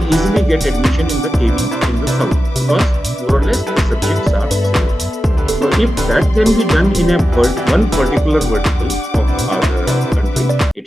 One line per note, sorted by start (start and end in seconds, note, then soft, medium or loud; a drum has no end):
0.00 4.07 D4 medium
0.00 1.32 G4 medium
0.00 2.12 G4 medium
0.00 0.17 D5 medium
0.00 1.32 F#5 medium
0.00 3.25 D6 medium
0.00 shaker soft
0.12 0.29 E1 medium
0.12 0.38 E3 loud
0.12 0.38 E4 medium
0.12 0.38 F#4 medium
0.12 0.38 G4 medium
0.12 0.38 B4 loud
0.12 2.11 F#5 medium
0.12 open hi-hat loud
0.12 shaker medium
0.26 shaker soft
0.36 0.45 E2 medium
0.36 0.50 D5 medium
0.36 kick loud
0.36 shaker soft
0.50 shaker soft
0.61 0.86 E1 loud
0.61 open hi-hat loud
0.61 shaker medium
0.74 shaker soft
0.85 1.11 E2 medium
0.85 kick loud
0.85 clap loud
0.85 shaker soft
0.99 shaker soft
1.09 1.19 E1 loud
1.09 open hi-hat loud
1.09 shaker medium
1.23 shaker soft
1.34 1.60 C2 loud
1.34 1.44 C3 medium
1.34 1.44 E4 medium
1.34 1.44 B4 medium
1.34 3.27 B4 medium
1.34 1.44 C5 medium
1.34 1.44 D5 medium
1.34 3.27 E5 medium
1.34 kick loud
1.34 shaker soft
1.47 1.63 C3 medium
1.47 1.63 E4 medium
1.47 1.63 B4 medium
1.47 1.63 C5 medium
1.47 1.63 D5 medium
1.47 shaker soft
1.57 1.67 C3 loud
1.57 3.98 B4 loud
1.57 open hi-hat loud
1.57 shaker medium
1.69 1.87 C3 medium
1.69 1.87 E4 medium
1.69 1.87 B4 medium
1.69 1.87 C5 medium
1.69 1.87 D5 medium
1.69 6.02 E5 loud
1.69 shaker soft
1.82 1.92 C2 medium
1.82 1.96 E5 medium
1.82 kick loud
1.82 clap loud
1.82 shaker soft
1.96 shaker soft
2.07 2.24 C3 medium
2.07 2.33 C3 loud
2.07 2.33 E4 medium
2.07 2.33 B4 medium
2.07 2.33 C5 medium
2.07 2.33 D5 loud
2.07 open hi-hat loud
2.07 shaker medium
2.21 shaker soft
2.31 2.40 C2 medium
2.31 kick loud
2.31 shaker soft
2.45 shaker soft
2.56 2.82 C3 loud
2.56 open hi-hat loud
2.56 shaker medium
2.69 3.05 D5 medium
2.69 shaker soft
2.80 3.06 C2 medium
2.80 kick loud
2.80 clap loud
2.80 shaker soft
2.94 shaker soft
3.05 3.14 C3 loud
3.05 open hi-hat loud
3.05 shaker medium
3.18 shaker soft
3.29 3.55 G1 loud
3.29 3.39 G3 medium
3.29 5.24 B3 medium
3.29 3.39 E4 medium
3.29 3.39 G4 medium
3.29 3.39 A4 medium
3.29 5.22 A4 medium
3.29 3.39 B4 medium
3.29 5.22 E5 medium
3.29 5.22 B5 medium
3.29 kick loud
3.29 shaker soft
3.42 3.58 G3 medium
3.42 3.58 E4 medium
3.42 3.58 G4 medium
3.42 3.58 A4 medium
3.42 6.02 A4 medium
3.42 3.58 B4 medium
3.42 shaker soft
3.53 3.62 G2 loud
3.53 open hi-hat loud
3.53 shaker medium
3.67 3.82 G3 medium
3.67 3.82 E4 medium
3.67 3.82 G4 medium
3.67 3.82 A4 medium
3.67 3.82 B4 loud
3.67 shaker soft
3.77 3.87 G1 medium
3.77 kick loud
3.77 clap loud
3.77 shaker soft
3.92 shaker soft
4.02 4.20 G2 medium
4.02 4.28 G3 loud
4.02 4.28 E4 medium
4.02 4.28 G4 medium
4.02 4.28 A4 medium
4.02 4.28 B4 loud
4.02 open hi-hat loud
4.02 shaker medium
4.16 shaker soft
4.26 4.36 G1 medium
4.26 4.40 D5 medium
4.26 kick loud
4.26 shaker soft
4.40 shaker soft
4.51 4.77 G2 loud
4.51 4.59 B4 medium
4.51 open hi-hat loud
4.51 shaker medium
4.64 4.71 B4 medium
4.64 shaker soft
4.75 5.01 G1 medium
4.75 kick loud
4.75 clap loud
4.75 shaker soft
4.89 shaker soft
5.00 5.09 G2 loud
5.00 open hi-hat loud
5.00 shaker medium
5.13 shaker soft
5.24 5.50 D2 loud
5.24 5.34 D3 medium
5.24 7.19 C4 medium
5.24 5.34 D4 medium
5.24 9.10 G4 medium
5.24 5.34 G4 medium
5.24 5.34 A4 medium
5.24 5.34 C5 medium
5.24 7.17 D5 medium
5.24 7.17 C6 medium
5.24 kick loud
5.24 shaker soft
5.37 5.53 D3 medium
5.37 5.53 D4 medium
5.37 5.53 G4 medium
5.37 5.53 A4 medium
5.37 5.53 B4 medium
5.37 shaker soft
5.48 5.58 D1 loud
5.48 9.93 G4 medium
5.48 5.62 A4 medium
5.48 open hi-hat loud
5.48 shaker medium
5.62 5.77 D3 medium
5.62 5.77 D4 medium
5.62 5.77 G4 medium
5.62 5.77 A4 medium
5.62 5.77 C5 loud
5.62 shaker soft
5.73 5.82 D2 medium
5.73 kick loud
5.73 clap loud
5.73 shaker soft
5.87 shaker soft
5.97 6.15 D1 medium
5.97 6.23 D3 loud
5.97 6.23 D4 medium
5.97 6.23 G4 medium
5.97 6.23 A4 medium
5.97 6.23 B4 loud
5.97 7.98 D5 medium
5.97 open hi-hat loud
5.97 shaker medium
6.11 shaker soft
6.22 6.31 D2 loud
6.22 kick loud
6.22 shaker soft
6.35 shaker soft
6.46 6.55 D1 medium
6.46 6.54 G4 medium
6.46 open hi-hat loud
6.46 shaker medium
6.59 6.66 G4 medium
6.59 shaker soft
6.70 6.79 D2 medium
6.70 kick loud
6.70 clap loud
6.70 shaker soft
6.84 shaker soft
6.95 7.12 D1 medium
6.95 open hi-hat loud
6.95 shaker medium
7.09 shaker soft
7.19 7.45 E2 loud
7.19 7.29 E3 medium
7.19 10.71 D4 medium
7.19 7.29 E4 medium
7.19 7.29 F#4 medium
7.19 7.29 G4 medium
7.19 7.29 D5 medium
7.19 9.12 F#5 medium
7.19 10.71 D6 medium
7.19 kick loud
7.19 shaker soft
7.32 7.48 E3 medium
7.32 7.48 E4 medium
7.32 7.48 F#4 medium
7.32 7.48 G4 medium
7.32 7.48 B4 medium
7.32 shaker soft
7.43 7.53 E1 loud
7.43 open hi-hat loud
7.43 shaker medium
7.53 7.72 E3 medium
7.53 7.72 E4 medium
7.53 7.72 F#4 medium
7.53 7.72 G4 medium
7.53 7.72 D5 medium
7.53 9.93 F#5 medium
7.53 shaker soft
7.68 7.77 E2 medium
7.68 kick loud
7.68 clap loud
7.68 shaker soft
7.82 shaker soft
7.92 8.10 E1 medium
7.92 8.19 E3 loud
7.92 8.19 E4 medium
7.92 8.19 F#4 medium
7.92 8.19 G4 medium
7.92 8.19 B4 loud
7.92 open hi-hat loud
7.92 shaker medium
8.06 shaker soft
8.17 8.26 E2 medium
8.17 8.31 D5 medium
8.17 kick loud
8.17 shaker soft
8.30 shaker soft
8.41 8.67 E1 loud
8.41 open hi-hat loud
8.41 shaker medium
8.55 shaker soft
8.65 8.91 E2 medium
8.65 kick loud
8.65 clap loud
8.65 shaker soft
8.79 shaker soft
8.90 8.99 E1 loud
8.90 open hi-hat loud
8.90 shaker medium
9.04 shaker soft
9.14 9.40 C2 loud
9.14 9.24 C3 medium
9.14 9.24 E4 medium
9.14 9.24 B4 medium
9.14 10.71 B4 medium
9.14 9.24 C5 medium
9.14 9.24 D5 medium
9.14 10.71 E5 medium
9.14 kick loud
9.14 shaker soft
9.27 9.43 C3 medium
9.27 9.43 E4 medium
9.27 9.43 B4 medium
9.27 10.71 B4 medium
9.27 9.43 C5 medium
9.27 9.43 D5 medium
9.27 shaker soft
9.39 9.48 C3 loud
9.39 open hi-hat loud
9.39 shaker medium
9.52 9.68 C3 medium
9.52 9.68 E4 medium
9.52 9.68 B4 medium
9.52 9.67 C5 medium
9.52 9.68 D5 medium
9.52 shaker soft
9.63 9.72 C2 medium
9.63 9.77 E5 medium
9.63 kick loud
9.63 clap loud
9.63 shaker soft
9.77 shaker soft
9.87 10.05 C3 medium
9.87 10.14 C3 loud
9.87 10.14 E4 medium
9.87 10.14 B4 medium
9.87 10.14 C5 medium
9.87 10.14 D5 loud
9.87 10.71 E5 medium
9.87 open hi-hat loud
9.87 shaker medium
10.01 shaker soft
10.12 10.21 C2 medium
10.12 kick loud
10.12 shaker soft
10.26 shaker soft
10.36 10.62 C3 loud
10.36 open hi-hat loud
10.36 shaker medium
10.49 10.71 D5 medium
10.49 shaker soft
10.60 10.71 C2 medium
10.60 kick loud
10.60 clap loud
10.60 shaker soft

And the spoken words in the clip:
easily get admission in the KV in the South because more or less the subjects are similar. So if that can be done in a one particular vertical of our uh, country, it